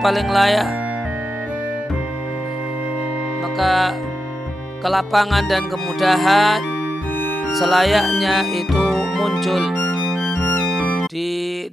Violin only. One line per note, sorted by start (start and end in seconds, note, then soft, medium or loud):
0.00 1.07 A#4 medium
1.05 1.91 A4 medium
1.92 2.67 G4 soft
2.77 3.17 D#4 medium
3.21 3.62 G4 medium
3.62 4.04 D#4 medium
4.05 4.49 F4 medium
4.48 4.90 G4 medium
4.91 5.32 A4 medium
5.33 5.53 A#5 medium
5.55 5.63 D6 medium
5.77 5.96 D#6 medium
5.98 6.18 D6 medium
6.19 6.64 C6 loud
6.63 7.03 D6 medium
7.04 7.44 D#6 medium
7.46 7.86 F6 loud
7.88 8.28 G6 loud
8.30 8.70 D#6 loud
8.72 8.91 D6 loud
8.95 9.17 A#5 loud
9.15 9.38 C6 medium
9.36 9.55 D#6 medium
9.56 9.64 D6 loud
9.76 9.96 F6 loud
9.96 10.16 D#6 medium
10.18 10.37 G6 medium
10.38 10.60 F6 loud
10.59 10.81 D#6 loud
10.79 11.00 D6 loud
11.02 11.07 C6 loud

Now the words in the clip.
paling layak maka kelapangan dan kemudahan selayaknya itu muncul di,